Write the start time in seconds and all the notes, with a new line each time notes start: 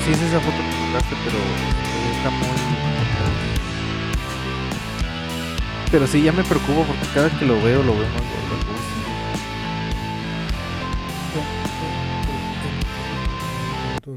Already playing: C2 C3 G3 C4
0.03 B4
0.14 A1 A2 E3 A3, snare, crash
0.19 A4
0.43 E2 E3 B3 E4, crash
0.71 crash
0.99 A1 A2 E3 A3, kick, crash
1.05 B4
1.28 C2 C3 G3 C4, crash
1.57 crash
1.61 A4
1.71 kick
1.85 crash
2.13 crash
2.42 D2 D3 A3 D4, snare
2.56 snare
2.70 high tom
2.84 high tom
2.99 A1 A2 E3 A3, mid tom
3.13 mid tom
3.26 floor tom
3.41 floor tom
3.56 A1 A2 E3 A3 C#4 E4, kick, crash
3.84 E3 A3 C#4 E4
4.00 A3 C#4 E4
4.13 C2 C3 G3 C4, kick, open hi-hat
4.18 G4
4.28 snare
4.42 C3 G3 C4 G4
4.72 A1 A2 E3 A3 C#4 E4 A4, snare, open hi-hat
4.85 C#4 E4 A4
4.99 E2 E3 B3 E4 B4, kick
5.14 B3 E4 B4
5.28 E3 B3 E4 B4, open hi-hat
5.58 A1 A2 E3 A3 C#4 E4 A4, kick
5.72 C#4 E4 A4
5.87 C2 C3 G3 C4 G4, kick, open hi-hat
6.18 C3 G3 C4 G4
6.32 G3 C4 G4
6.45 C3 G3 C4, open hi-hat
6.50 G4
6.75 C3 G3 C4 G4
7.02 D2 D3 A3 D4, snare
7.06 D4 A4
7.17 D4 A4, snare
7.21 A3
7.32 D3 A3 D4, high tom
7.36 A4
7.46 A3 D4 A4, high tom
7.60 A1 A2 E3 A3, mid tom
7.64 C#4 A4
7.75 mid tom
7.89 E3 A3, floor tom
7.94 C#4 A4
8.04 A3 C#4 A4, floor tom
8.18 A1 A2 E3 A3 C#4 E4 A4, kick, open hi-hat
8.46 A1 A3 C#5
8.62 kick
8.75 F#1 C#4 C#5, open hi-hat
9.03 A1 A2 E3 A3 C#4 E4 A4
9.33 A1 A2 E3 A3 A4, snare, open hi-hat
9.62 A1 E4 A4
9.91 A1 A3, kick, open hi-hat
10.19 E4
10.23 A1
10.48 F1 F2 C3 F3 A3 C4 F4, kick, open hi-hat
10.53 F3 D5
10.78 F1 A3 C5
10.93 kick
11.07 D2 C4 G4, open hi-hat
11.35 F1 F3 A3 C4 F4 A4
11.65 F1 F2 C3 F3 A3, snare, open hi-hat
11.94 F1 F4
12.23 F1 A3, kick, open hi-hat
12.53 F1 F4
12.81 C2 C3 E3 G3 E4 A4, kick, open hi-hat
12.87 C4
13.11 C2 G3
13.16 C5
13.25 kick
13.38 A1 C4, open hi-hat
13.43 C5
13.69 C2 C3 E3 G3 C4 E4 A4